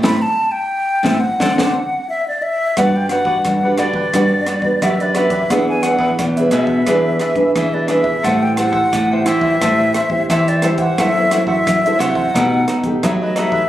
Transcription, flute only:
X:1
M:4/4
L:1/16
Q:1/4=88
K:G
V:1 name="Flute"
b a2 g4 f4- f e d e2 | f g f4 d6 e d e2 | f ^g f2 z2 e6 e d e2 | f g f4 e6 e d e f |
e3 e3 f4 z2 e ^d e2 |]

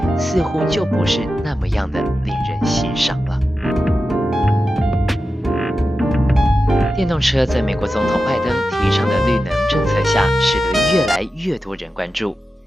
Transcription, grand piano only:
X:1
M:3/4
L:1/16
Q:"Swing" 1/4=177
K:Fdor
V:1 name="Grand piano"
(3f2 e2 f2 g2 e2 d2 c2 | B2 G2 z8 | z2 a4 g2 f4- | f2 z8 z2 |
z2 a4 g2 f4- | f2 z8 z2 | z2 a4 g2 f3 z | z12 |
z12 | z12 | z12 |]
V:2 name="Grand piano"
[C,F,B,E]6 [E,A,DG]2 z2 [B,,E,A,D]2- | [B,,E,A,D]4 z6 [D,G,CF]2 | z6 [B,,E,A,D]6 | z6 [C,F,B,E]6 |
[D,G,CF]8- [D,G,CF]2 z2 | z4 [D,G,CF]6 [B,,E,A,D]2- | [B,,E,A,D]4 z2 [D,G,CF]2 z4 | z4 [D,A,Gce]6 [F,B,EAc]2- |
[F,B,EAc]4 z4 [=E,=A,DG=B]2 [F,_B,_E_Ac]2- | [F,B,EAc]2 z4 [E,A,DGB]6 | z6 [F,B,EAc]6 |]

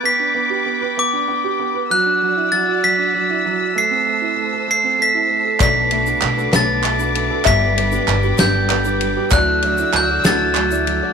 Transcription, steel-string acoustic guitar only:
X:1
M:6/8
L:1/16
Q:3/8=65
K:G
V:1 name="Steel-string acoustic guitar"
z12 | z12 | z12 | [B,,F,A,DFB]2 [A,DFB] [A,DFB]2 [A,DFB] [B,,F,A,DFB]2 [A,DFB] [A,DFB]2 [A,DFB] |
[G,,G,B,DGB]2 [B,DGB] [B,DGB]2 [B,DGB] [G,,G,B,DGB]2 [B,DGB] [B,DGB]2 [B,DGB] | [D,E,A,DFd]2 [A,DFd] [A,DFd]2 [A,DFd] [D,E,A,DFd]2 [A,DFd] [A,DFd]2 [A,DFd] |]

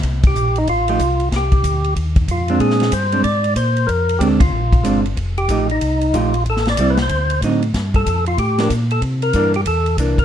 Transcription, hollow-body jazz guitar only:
X:1
M:4/4
L:1/8
Q:"Swing" 1/4=187
K:Fmix
V:1 name="Hollow-body jazz guitar"
z4 z [F,A,EG] z2 | z6 z [_A,CD]- | [_A,CD]2 z [A,CD] z4 | z2 [_A,CD] z3 [A,CD] z |
z2 [F,A,EG] z3 [F,A,EG] z | z2 [G,C=E] z3 [D,^F,C_E] z | z4 z [F,B,D] z2 | z2 [=E,B,D] z3 [E,B,D] z |]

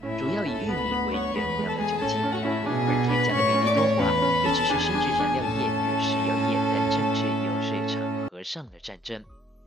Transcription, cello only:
X:1
M:6/8
L:1/8
Q:3/8=88
K:A
V:1 name="Cello" clef=bass
A,,3 D,,3 | E,,3 A,,3 | B,,3 A,,3 | E,,3 E,,3 |
A,,6- | A,,6 |]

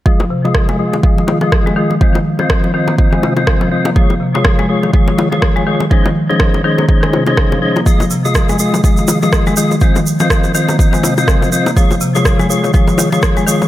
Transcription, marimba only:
X:1
M:4/4
L:1/16
Q:"Swing 16ths" 1/4=123
K:Fm
V:1 name="Marimba" clef=bass
F, z C, z F, A, z E, F, z E, F, z A, E, z | F, E, z F, F, z E, B, z A, C, z F, F, z B, | F, z C, z F, A, z E, F, z E, F, z A, E, z | F, E, z F, F, z E, B, z A, C, z F, F, z B, |
F, z C, z F, A, z E, F, z E, F, z A, E, z | F, E, z F, z2 E, B, z A, C, z F, F, z B, | F, z C, z F, A, z E, F, z E, F, z A, E, z |]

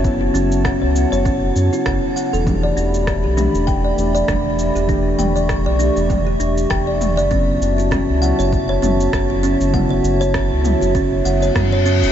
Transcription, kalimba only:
X:1
M:4/4
L:1/16
Q:"Swing 16ths" 1/4=99
K:F#phr
V:1 name="Kalimba"
z F C z f c z c C z2 E f z f A | z d D z2 G D z g d z d D z2 G | D z g d z d D z2 G D z g d z d | C z2 F C z f c z c C z2 F C z |
f c z c C z2 F C z f c z c C z |]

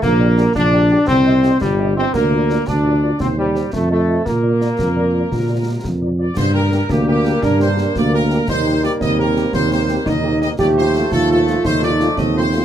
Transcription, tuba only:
X:1
M:6/8
L:1/8
Q:3/8=114
K:Bb
V:1 name="Tuba" clef=bass
B,,,3 B,,,3 | C,,3 G,,,3 | D,,3 D,,3 | E,,3 F,,3 |
B,,3 F,,3 | B,,3 F,,3 | G,,3 D,,3 | G,,3 D,,3 |
E,,3 E,,3 | E,,3 E,,3 | E,,3 E,,3 | E,,3 E,,3 |]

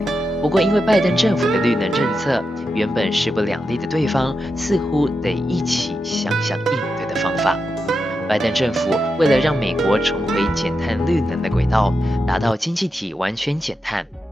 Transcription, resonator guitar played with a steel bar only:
X:1
M:4/4
L:1/8
Q:"Swing" 1/4=115
K:Emix
V:1 name="Resonator guitar played with a steel bar"
d2 e d2 ^A2 B- | B6- B z | z8 | B c2 c e2 c2 |
d d e d2 ^A2 B- | B6- B z |]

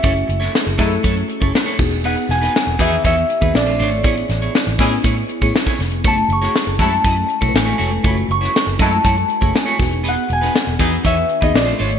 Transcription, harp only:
X:1
M:4/4
L:1/16
Q:1/4=120
K:F#dor
V:1 name="Harp"
e6 z8 z2 | f2 g4 e2 e4 =d2 c2- | c6 z8 z2 | a2 c'4 a2 a4 g2 z2 |
b2 c'4 a2 a4 g2 z2 | f2 g6 e3 d =d2 c2 |]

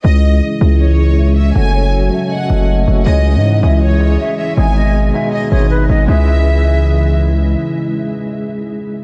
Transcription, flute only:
X:1
M:4/4
L:1/8
Q:1/4=159
K:C#m
V:1 name="Flute"
c d2 e c2 e e | f c2 e d4 | c d2 e c2 e e | g d2 e d c B d |
e6 z2 | z8 |]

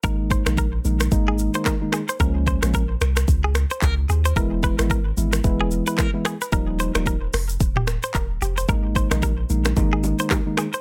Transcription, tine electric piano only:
X:1
M:4/4
L:1/16
Q:"Swing 16ths" 1/4=111
K:Dblyd
V:1 name="Tine electric piano"
[E,A,B,E]3 [E,A,B,E] z2 [E,A,B,E]2 [E,A,B,E]3 [E,A,B,E] z [E,A,B,E] z2 | [F,A,B,D]3 [F,A,B,D] z12 | [=E,^G,=B,=E]3 [E,G,B,E] z2 [E,G,B,E]2 [E,G,B,E]3 [E,G,B,E] z [E,G,B,E] z2 | [F,G,B,E]3 [F,G,B,E] z12 |
[E,A,B,E]3 [E,A,B,E] z2 [E,A,B,E]2 [E,A,B,E]3 [E,A,B,E] z [E,A,B,E] z2 |]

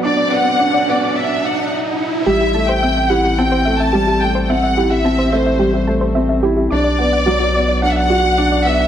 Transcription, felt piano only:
X:1
M:4/4
L:1/8
Q:1/4=108
K:Ador
V:1 name="Felt piano"
D B, D B, z4 | G, A, C E C A, G, A, | C E C A, G, A, C E | D B, F, B, D F D B, |]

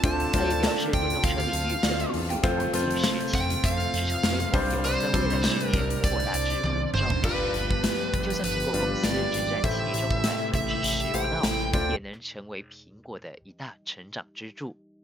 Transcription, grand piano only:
X:1
M:4/4
L:1/16
Q:"Swing 16ths" 1/4=100
K:Gdor
V:1 name="Grand piano"
[A,DFc]2 [A,DFc]4- [A,DFc] z8 z | [A,CFc]2 [A,CFc]4- [A,CFc] z6 z [G,CDc]2- | [G,CDc]2 [G,CDc]4- [G,CDc] z8 z | [G,DFB=B]4- [G,DF_B=B] z4 z [G,DFB]4 z2 |
[A,EGc]4- [A,EGc] z4 z [A,EGc]4 [A,DFc]2 |]
V:2 name="Grand piano" clef=bass
D,6 z8 z2 | z12 z2 C,2- | C,4 z12 | G,,6 z8 z2 |
A,,6 z8 D,2 |]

